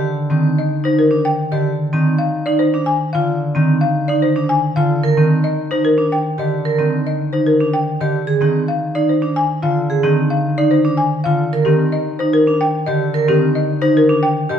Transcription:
X:1
M:3/4
L:1/16
Q:1/4=111
K:Fdor
V:1 name="Marimba"
z4 e z c B z g z e | z4 f z d c z a z f | z4 f z d c z a z f | z4 e z c B z g z e |
z4 e z c B z g z e | z2 A z f z d c z a z f | z2 A z f z d c z a z f | z2 G z e z c B z g z e |
z2 G z e z c B z g z e |]
V:2 name="Vibraphone"
z2 C z3 E z D z2 G | z2 C z3 E z D z2 F | z2 C z3 E z D z2 F | z B C z3 E z D z2 G |
z B C z3 E z D z2 G | z A C z3 E z D z2 F | z A C z3 E z D z2 F | z B C z3 E z D z2 G |
z B C z3 E z D z2 G |]
V:3 name="Harp" clef=bass
[D,E,]2 E,8- E, D, | z2 E,8- E, D,- | D,2 E,8- E, D, | z2 E,8- E, D,- |
D,2 E,8- E, D, | z2 E,8- E, D,- | D,2 E,8- E, D, | z2 E,8- E, D,- |
D,2 E,8- E, D, |]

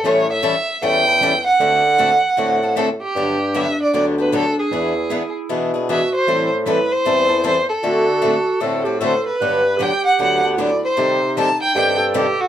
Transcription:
X:1
M:4/4
L:1/8
Q:"Swing" 1/4=154
K:G
V:1 name="Violin"
^c e3 g3 f- | f6 A G- | G2 e d d B A _A- | _A3 z3 e c- |
c z B c3 c A- | A4- A z c B- | B2 g f f z d c- | c2 a g g z G F |]
V:2 name="Clarinet"
z8 | z8 | D8 | E6 F2 |
E6- E z | F4 A G A2 | B2 G4 E2 | _E4 G A3 |]
V:3 name="Steel-string acoustic guitar"
[E,G,^CEA] z [E,G,CEA] z [E,G,CEA] [CEA] [E,G,CEA] z | [D,A,CFA] z [D,A,CFA] z [D,A,CFA] [CFA] [D,A,CFA] z | [D,F,B,DG] z [D,F,B,DG] z [D,F,B,DG] [B,DG] [D,F,B,DG] z | [E,B,D^G] z [E,B,DG] z [E,B,DG] [B,DG] [E,B,DG] z |
[E,G,CEA] z [E,G,CEA] z [E,G,CEA] [CEA] [E,G,CEA] z | [D,A,CFA] z [D,A,CFA] z [D,A,CFA] [CFA] [D,A,CFA] z | [D,F,B,DG] z [D,F,B,DG] z [D,F,B,DG] [B,DG] [D,F,B,DG] z | [C,_E,G,CGA] z [C,E,G,CGA] z [C,E,G,CGA] [G,CGA] [C,E,G,CGA] z |]
V:4 name="Steel-string acoustic guitar"
[E,G,^CEA] z [E,G,CEA] z [E,G,CEA] z [E,G,CEA] z | [D,A,CFA] z [D,A,CFA] z [D,A,CFA] z [D,A,CFA] z | [D,F,B,DG] z [D,F,B,DG] z [D,F,B,DG] z [D,F,B,DG] z | [E,B,D^GB] z [E,B,DGB] z [E,B,DGB] z [E,B,DGB] z |
[E,G,CEA] z [E,G,CEA] z [E,G,CEA] z [E,G,CEA] z | [D,A,CFA] z [D,A,CFA] z [D,A,CFA] z [D,A,CFA] z | [D,F,B,DG] z [D,F,B,DG] z [D,F,B,DG] z [D,F,B,DG] z | [C,_E,G,CGA] z [C,E,G,CGA] z [C,E,G,CGA] z [C,E,G,CGA] z |]
V:5 name="Bassoon" clef=bass
A,,3 z E,,4 | D,4 A,,4 | G,,4 D,,4 | E,,3 z B,,4 |
A,,4 E,,4 | D,4 A,,4 | G,,3 z D,,4 | C,4 G,,4 |]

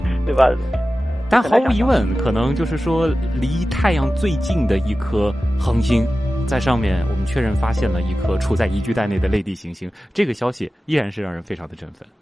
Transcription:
X:1
M:4/4
L:1/16
Q:1/4=128
K:C
V:1 name="Felt piano"
z2 c4 e2 z8 | z2 _B6 z8 | z2 d4 e2 z8 | z2 d12- d2 |
z2 c4 e2 z8 |]
V:2 name="Ambient pad"
[_B,CD]16- | [_B,CD]16 | [B,,C,G,E]16- | [B,,C,G,E]16- |
[B,,C,G,E]16 |]
V:3 name="808-style bass" clef=bass
_B,,,6 B,,,2 D,,3/2 B,,,3/2 z3 B,,,2 | _B,,,8- B,,,2 B,,,6 | C,,6 C,,8 C,,2 | C,,8- C,,2 C,,6 |
C,,6 C,,2 E,,3/2 C,,3/2 z3 C,,2 |]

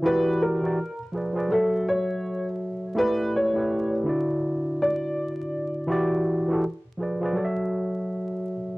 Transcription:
X:1
M:4/4
L:1/16
Q:"Swing 16ths" 1/4=82
K:F#phr
V:1 name="Upright piano"
B2 ^A3 z3 =A2 c3 z3 | B2 c3 z4 z d6 | z16 |]
V:2 name="Tine electric piano"
[E,EFGd]2 z [E,EFGd] z2 [=F,=F_A_cd] [F,FAcd] [^F,^F=A^ce]6 z2 | [A,EGBd]2 z [A,EGBc]2 z [D,DEFd]6 z4 | [E,EFGd]2 z [E,EFGA] z2 [=F,=F_A_cd] [F,FAcd] [^F,^F=A^cde]6 z2 |]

